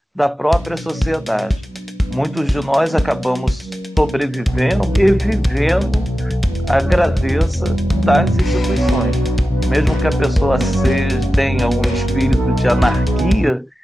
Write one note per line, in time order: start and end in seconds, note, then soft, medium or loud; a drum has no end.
0.53 0.87 B2 medium
0.53 0.87 F#3 medium
0.53 0.86 B3 medium
0.53 0.87 D4 medium
0.53 0.87 B4 loud
0.53 kick loud
0.53 closed hi-hat medium
0.65 closed hi-hat soft
0.77 closed hi-hat medium
0.89 1.23 B2 medium
0.89 1.23 F#3 medium
0.89 1.23 B3 medium
0.89 1.23 D4 medium
0.89 1.23 C#5 loud
0.89 closed hi-hat soft
1.02 kick loud
1.02 closed hi-hat medium
1.14 closed hi-hat soft
1.26 1.51 B2 medium
1.26 1.51 F#3 medium
1.26 1.51 B3 medium
1.26 1.51 F#4 medium
1.26 closed hi-hat medium
1.39 closed hi-hat soft
1.51 kick loud
1.51 closed hi-hat medium
1.63 1.97 B2 medium
1.63 1.97 F#3 medium
1.63 1.97 B3 medium
1.63 1.97 D4 medium
1.63 1.97 B4 medium
1.63 closed hi-hat soft
1.76 closed hi-hat medium
1.88 closed hi-hat soft
2.00 2.22 B2 medium
2.00 2.22 F#3 medium
2.00 2.22 B3 medium
2.00 2.22 D4 medium
2.00 2.22 B4 loud
2.00 kick loud
2.00 closed hi-hat medium
2.12 closed hi-hat soft
2.25 2.46 F#3 medium
2.25 2.46 B3 medium
2.25 2.46 D4 medium
2.25 closed hi-hat soft
2.37 closed hi-hat soft
2.49 2.83 F#3 medium
2.49 2.83 A#3 medium
2.49 2.83 C#4 medium
2.49 2.83 A#4 loud
2.49 kick loud
2.49 closed hi-hat medium
2.62 closed hi-hat soft
2.74 closed hi-hat medium
2.86 3.20 F#3 loud
2.86 3.20 A#3 medium
2.86 3.20 C#4 medium
2.86 3.20 C#5 loud
2.86 closed hi-hat soft
2.98 kick loud
2.98 closed hi-hat medium
3.11 closed hi-hat soft
3.23 3.48 F#3 medium
3.23 3.48 A#3 medium
3.23 3.48 C#4 medium
3.23 3.48 F#4 medium
3.23 closed hi-hat medium
3.35 closed hi-hat soft
3.48 kick medium
3.48 closed hi-hat medium
3.60 3.94 F#3 medium
3.60 3.94 A#3 medium
3.60 3.94 C#4 medium
3.60 3.94 A#4 medium
3.60 closed hi-hat soft
3.72 closed hi-hat medium
3.85 closed hi-hat soft
3.97 4.19 F#3 medium
3.97 4.19 A#3 medium
3.97 4.19 C#4 medium
3.97 4.18 A#4 loud
3.97 kick loud
3.97 closed hi-hat medium
4.09 closed hi-hat soft
4.21 4.43 B2 medium
4.21 4.43 F#3 medium
4.21 4.43 A#3 medium
4.21 4.43 C#4 medium
4.21 4.43 A#4 medium
4.21 closed hi-hat soft
4.34 closed hi-hat soft
4.46 4.57 B1 loud
4.46 4.80 B2 medium
4.46 4.80 F#3 medium
4.46 4.80 B3 medium
4.46 4.80 D#4 medium
4.46 4.80 A4 loud
4.46 kick loud
4.46 closed hi-hat medium
4.58 4.69 B1 medium
4.58 closed hi-hat soft
4.71 4.81 B1 medium
4.71 closed hi-hat medium
4.83 4.94 B1 medium
4.83 5.17 B2 medium
4.83 5.17 F#3 medium
4.83 5.17 B3 medium
4.83 5.17 D#4 medium
4.83 5.17 B4 loud
4.83 closed hi-hat soft
4.95 5.06 F#1 medium
4.95 kick loud
4.95 closed hi-hat medium
5.08 5.18 B1 medium
5.08 closed hi-hat soft
5.20 5.31 B1 medium
5.20 5.45 B2 medium
5.20 5.45 B3 medium
5.20 5.45 G#4 medium
5.20 closed hi-hat medium
5.32 5.43 B1 medium
5.32 closed hi-hat soft
5.44 5.56 B1 medium
5.44 kick loud
5.44 closed hi-hat medium
5.57 5.67 B1 medium
5.57 5.91 B2 medium
5.57 5.91 F#3 medium
5.57 5.91 B3 medium
5.57 5.91 D#4 medium
5.57 5.91 A4 medium
5.57 closed hi-hat soft
5.69 5.80 B1 medium
5.69 closed hi-hat medium
5.81 5.92 B1 medium
5.81 closed hi-hat soft
5.93 6.04 B1 loud
5.93 6.15 B2 medium
5.93 6.15 F#3 medium
5.93 6.15 B3 medium
5.93 6.15 D#4 medium
5.93 6.15 A4 loud
5.93 kick loud
5.93 closed hi-hat medium
6.06 6.17 B1 medium
6.06 closed hi-hat soft
6.18 6.29 B1 medium
6.18 6.40 F#3 medium
6.18 6.40 B3 medium
6.18 6.40 D#4 medium
6.18 6.40 A4 medium
6.18 closed hi-hat soft
6.30 6.41 B1 medium
6.30 closed hi-hat soft
6.43 6.54 E1 medium
6.43 6.77 G3 medium
6.43 6.77 B3 medium
6.43 6.77 E4 medium
6.43 6.77 B4 medium
6.43 kick loud
6.43 closed hi-hat medium
6.55 6.66 E1 medium
6.55 closed hi-hat soft
6.67 6.78 E1 medium
6.67 closed hi-hat medium
6.80 6.90 E1 medium
6.80 7.14 G3 medium
6.80 7.14 B3 medium
6.80 7.14 E4 medium
6.80 7.14 C#5 loud
6.80 closed hi-hat soft
6.92 7.03 E1 medium
6.92 kick loud
6.92 closed hi-hat medium
7.04 7.15 E1 medium
7.04 closed hi-hat soft
7.17 7.27 E1 medium
7.17 7.41 G3 medium
7.17 7.41 B3 medium
7.17 7.41 E4 medium
7.17 7.41 G4 medium
7.17 kick medium
7.17 closed hi-hat medium
7.29 7.40 E1 medium
7.29 closed hi-hat soft
7.41 7.52 E1 medium
7.41 kick loud
7.41 closed hi-hat medium
7.53 7.64 E1 medium
7.53 7.87 G3 medium
7.53 7.87 B3 medium
7.53 7.87 E4 medium
7.53 7.87 B4 medium
7.53 closed hi-hat soft
7.66 7.76 E1 medium
7.66 closed hi-hat medium
7.78 7.89 E1 medium
7.78 closed hi-hat soft
7.90 8.01 D2 loud
7.90 8.00 G3 medium
7.90 8.00 B3 medium
7.90 8.00 E4 medium
7.90 8.00 C#5 medium
7.90 kick loud
7.90 closed hi-hat medium
7.90 high tom medium
8.03 8.13 E1 medium
8.03 8.37 G3 medium
8.03 8.37 B3 medium
8.03 8.37 E4 medium
8.03 8.37 B4 medium
8.03 closed hi-hat soft
8.03 high tom medium
8.15 8.26 E1 medium
8.15 closed hi-hat soft
8.15 mid tom medium
8.27 8.38 E1 medium
8.27 closed hi-hat soft
8.27 mid tom medium
8.39 8.50 B1 loud
8.39 8.73 B2 loud
8.39 8.73 F#3 medium
8.39 8.73 B3 medium
8.39 8.73 D4 medium
8.39 8.73 B4 loud
8.39 kick loud
8.39 closed hi-hat medium
8.39 crash medium
8.52 8.63 B1 medium
8.64 8.75 B1 medium
8.64 closed hi-hat medium
8.76 8.87 B1 medium
8.76 9.10 B2 loud
8.76 9.10 F#3 medium
8.76 9.10 B3 medium
8.76 9.10 D4 medium
8.76 9.10 C#5 loud
8.76 closed hi-hat medium
8.89 9.00 F#1 loud
8.89 kick loud
8.89 snare loud
8.89 closed hi-hat medium
9.01 9.12 B1 medium
9.01 closed hi-hat soft
9.13 9.24 B1 medium
9.13 9.38 B2 medium
9.13 9.38 F#3 medium
9.13 9.38 B3 medium
9.13 9.38 D4 medium
9.13 9.38 F#4 medium
9.13 closed hi-hat medium
9.26 9.36 B1 medium
9.26 closed hi-hat soft
9.38 9.49 B1 loud
9.38 kick loud
9.38 closed hi-hat medium
9.50 9.61 B1 medium
9.50 9.84 B2 medium
9.50 9.84 F#3 medium
9.50 9.84 B3 medium
9.50 9.84 D4 medium
9.50 9.84 B4 medium
9.62 9.73 B1 medium
9.62 closed hi-hat medium
9.75 9.86 B1 medium
9.75 closed hi-hat medium
9.87 9.98 B1 loud
9.87 10.09 B2 medium
9.87 10.09 F#3 medium
9.87 10.09 B3 medium
9.87 10.09 D4 medium
9.87 10.09 B4 loud
9.87 kick loud
9.87 snare loud
9.87 closed hi-hat medium
9.99 10.10 B1 medium
9.99 closed hi-hat soft
10.12 10.22 B1 medium
10.12 10.33 F#3 medium
10.12 10.33 B3 medium
10.12 10.33 D4 medium
10.12 10.33 B4 medium
10.12 closed hi-hat medium
10.24 10.35 B1 medium
10.24 closed hi-hat medium
10.36 10.47 F#1 loud
10.36 10.70 F#3 medium
10.36 10.70 A#3 medium
10.36 10.70 C#4 medium
10.36 10.70 A#4 loud
10.36 kick loud
10.36 closed hi-hat medium
10.49 10.59 F#1 medium
10.61 10.72 F#1 medium
10.61 snare medium
10.61 closed hi-hat medium
10.73 10.84 F#1 medium
10.73 11.07 F#3 loud
10.73 11.07 A#3 medium
10.73 11.07 C#4 medium
10.73 11.07 C#5 loud
10.73 closed hi-hat medium
10.85 10.96 F#1 loud
10.85 kick loud
10.85 snare loud
10.85 closed hi-hat medium
10.98 11.08 F#1 medium
10.98 closed hi-hat soft
11.10 11.21 F#1 medium
11.10 11.35 F#3 medium
11.10 11.35 A#3 medium
11.10 11.35 C#4 medium
11.10 11.35 F#4 medium
11.10 closed hi-hat medium
11.22 11.33 F#1 medium
11.22 closed hi-hat medium
11.34 11.45 F#1 loud
11.34 kick loud
11.34 closed hi-hat medium
11.47 11.58 F#1 medium
11.47 11.81 F#3 medium
11.47 11.81 A#3 medium
11.47 11.81 C#4 medium
11.47 11.81 A#4 medium
11.59 11.70 F#1 medium
11.59 closed hi-hat medium
11.71 11.82 F#1 medium
11.71 closed hi-hat medium
11.84 11.95 E1 loud
11.84 12.05 F#3 medium
11.84 12.05 A#3 medium
11.84 12.05 C#4 medium
11.84 12.05 A#4 loud
11.84 kick loud
11.84 snare loud
11.84 closed hi-hat medium
11.96 12.07 F#1 medium
11.96 closed hi-hat soft
12.08 12.19 F#1 medium
12.08 12.30 B2 medium
12.08 12.30 F#3 medium
12.08 12.30 A#3 medium
12.08 12.30 C#4 medium
12.08 12.30 A#4 medium
12.08 closed hi-hat medium
12.21 12.31 F#1 medium
12.21 closed hi-hat medium
12.33 12.44 B1 loud
12.33 12.67 B2 medium
12.33 12.67 F#3 medium
12.33 12.67 B3 medium
12.33 12.67 D#4 medium
12.33 12.67 A4 loud
12.33 kick loud
12.33 closed hi-hat medium
12.45 12.56 B1 medium
12.58 12.68 B1 medium
12.58 closed hi-hat medium
12.70 12.81 B1 medium
12.70 13.04 B2 loud
12.70 13.04 F#3 medium
12.70 13.04 B3 medium
12.70 13.04 D#4 medium
12.70 13.04 B4 loud
12.70 closed hi-hat medium
12.82 12.93 F#1 loud
12.82 kick loud
12.82 snare loud
12.82 closed hi-hat medium
12.94 13.05 B1 medium
12.94 closed hi-hat soft
13.07 13.17 B1 loud
13.07 13.31 B2 medium
13.07 13.31 F#3 medium
13.07 13.31 B3 medium
13.07 13.31 D#4 medium
13.07 13.31 G#4 medium
13.07 closed hi-hat medium
13.19 13.30 B1 medium
13.19 closed hi-hat soft
13.31 13.42 B1 medium
13.31 kick loud
13.31 closed hi-hat medium
13.44 13.50 B1 medium
13.44 13.50 B2 medium
13.44 13.50 F#3 medium
13.44 13.50 B3 medium
13.44 13.50 D#4 medium
13.44 13.50 A4 medium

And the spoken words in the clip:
da própria sociedade. Muitos de nós acabamos sobrevivendo e vivendo agradeça das instituições. Mesmo que a pessoa seja, tenha um espírito de anarquia